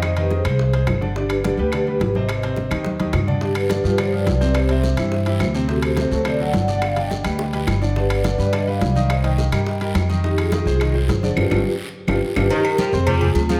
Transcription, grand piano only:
X:1
M:4/4
L:1/8
Q:1/4=212
K:Gphr
V:1 name="Grand piano"
[E,Ee] [E,Ee]2 [A,Ac]2 [A,Ac]2 [D,Dd] | [D,Dd]2 [D,Dd] [G,G=B] [D,Dd] [G,GB]2 [C,Cc]- | [C,Cc] [C,Cc]2 [E,EG]2 [E,EG]2 [D,Dd] | [D,Dd]2 [D,Dd] [F,FG] [D,Dd] [F,FG]2 [C,Cc]- |
[C,Cc] [C,Cc]2 [=E,=EG]2 [E,EG]2 [C,Cc] | [C,Cc]2 [C,Cc] [^F,^F=A] [C,Cc] [F,FA]2 [D,Dd]- | [D,Dd] [D,Dd]2 [G,G=B]2 [G,GB]2 [D,Dd] | [D,Dd]2 [D,Dd] [G,G=B] [D,Dd] [G,GB]2 [E,Ee]- |
[E,Ee] [E,Ee]2 [G,GB]2 [G,GB]2 [E,Ee] | [E,Ee]2 [E,Ee] [A,Ac] [E,Ee] [A,Ac]2 [D,Dd] | [DFG] [DFG] z3 [DFG] z [DFG] | [K:Cm] [E,Ee]2 [G,Gg] [Ccc']2 [A,Aa]2 [F,Ff] |]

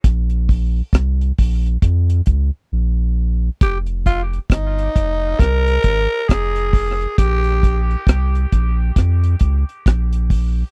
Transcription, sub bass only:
X:1
M:4/4
L:1/16
Q:"Swing 16ths" 1/4=67
K:Fm
V:1 name="Sub bass" clef=bass
B,,,4 C,,2 B,,,2 F,,2 D,, z B,,,4 | F,,,4 G,,,2 F,,,2 C,,2 A,,, z F,,,4 | B,,,4 C,,2 B,,,2 F,,2 D,, z B,,,4 |]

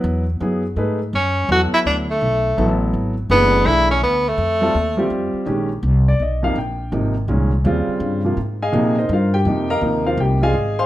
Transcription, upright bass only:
X:1
M:3/4
L:1/8
Q:"Swing" 1/4=166
K:Bdor
V:1 name="Upright bass" clef=bass
E,,2 F,,2 G,,2 | F,,2 E,, z D,,2 | B,,,2 A,,,2 G,,,2 | F,,,2 B,,,2 D,,2 |
=F,,2 _E,,2 F,, z | [K:Bbdor] B,,,2 C,,2 _C,,2 | B,,,2 A,,,2 C,,2 | E,, z G,,2 A,,2 |
B,,2 G,,2 F,,2 | E,,2 C,,2 A,,,2 |]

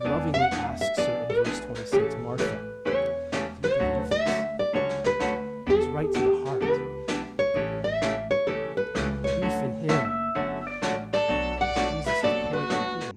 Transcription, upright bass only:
X:1
M:4/4
L:1/8
Q:"Swing" 1/4=128
K:D
V:1 name="Upright bass" clef=bass
E,,,4 B,,,4 | A,,,4 E,,,4 | D,,4 C,,2 D,,2 | E,,4 C,,2 B,,,2 |
A,,,4 B,,,2 C,,2 | D,,2 F,,,2 G,,,2 A,,,2 | B,,,4 F,,,4 |]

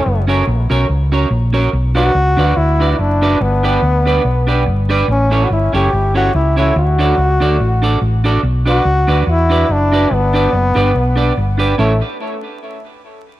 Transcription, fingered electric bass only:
X:1
M:4/4
L:1/8
Q:"Swing" 1/4=143
K:Amix
V:1 name="Fingered electric bass" clef=bass
F,,,2 ^A,,, B,,, C,,2 A,,,2 | B,,,2 C,, D,, D,,2 F,,,2 | G,,,2 D,,2 B,,,2 G,,,2 | A,,,2 G,,, F,,, G,,,2 C,,2 |
D,,2 C,, D,, A,,,2 A,,,2 | B,,,2 C,, D,, E,,2 F,,,2 | G,,,2 F,,, G,,, B,,,2 G,,,2 | A,,, z6 z |]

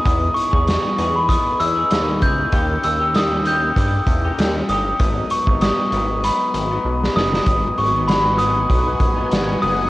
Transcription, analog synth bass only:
X:1
M:4/4
L:1/16
Q:"Swing 16ths" 1/4=97
K:G#m
V:1 name="Analog synth bass" clef=bass
E,,2 z E,,2 z E,,3 z E,,2 D,,2 C,,2 | D,,2 D,,6 =G,,2 E,,2 D,,2 =G,,,2 | G,,,2 z G,,,2 z G,,,3 z G,,,2 B,,,2 F,,,2 | G,,,2 G,,,6 B,,,2 A,,,2 G,,,2 F,,,2 |]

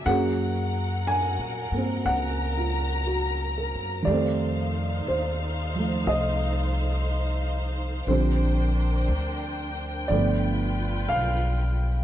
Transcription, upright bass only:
X:1
M:4/4
L:1/8
Q:"Swing" 1/4=60
K:Fmix
V:1 name="Upright bass" clef=bass
_G,,2- (3G,, B,, =G,, _D,,3 _G,, | F,,2 E,,2 C,,4 | B,,,2 D,,2 G,,,2 =B,,,2 |]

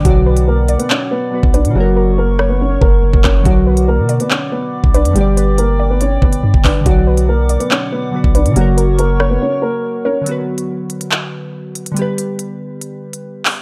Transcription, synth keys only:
X:1
M:4/4
L:1/8
Q:1/4=141
K:Bm
V:1 name="Synth keys"
[B,,D,F,Fd]6 [D,F,B,FB]2 | [C,F,^A,F^A]8 | [B,,D,F,Fd]8 | [B,,D,G,Gd]8 |
[B,,D,F,Fd]6 [D,F,B,FB]2 | [C,F,^A,F^A]8 | [D,F,B,FB]8 | [D,G,B,GB]8 |]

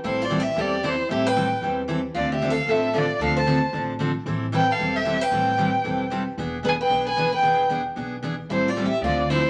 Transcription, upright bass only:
X:1
M:4/4
L:1/8
Q:"Swing" 1/4=227
K:Am
V:1 name="Upright bass" clef=bass
A,,,4 E,,4 | A,,,4 E,,4 | D,,4 A,,,4 | D,,4 A,,,4 |
A,,,4 E,,,4 | A,,,4 E,,,4 | E,,,4 B,,,4 | E,,,4 B,,,4 |
A,,,4 D,,4 |]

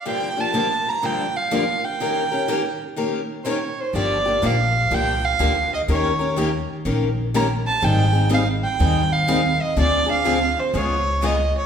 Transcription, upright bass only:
X:1
M:4/4
L:1/8
Q:"Swing" 1/4=124
K:Gm
V:1 name="Upright bass" clef=bass
z8 | z8 | G,,,2 B,,,2 C,,2 D,,2 | E,,4 B,,,4 |
_A,,,4 E,,4 | D,,4 ^C,,4 |]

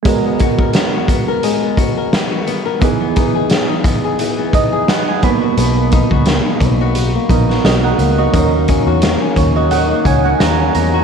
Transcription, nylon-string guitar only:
X:1
M:4/4
L:1/16
Q:"Swing 16ths" 1/4=87
K:G#m
V:1 name="Nylon-string guitar"
G, B, F A B, F B, A G, B, F A B, F B, A | E, B, D G B, D B, G E, B, D G B, D B,, F | B,, A, D F A, D A, F2 A, D F A, D A, F | D, A, C F A, C A, F D, A, C F A, C A, F |]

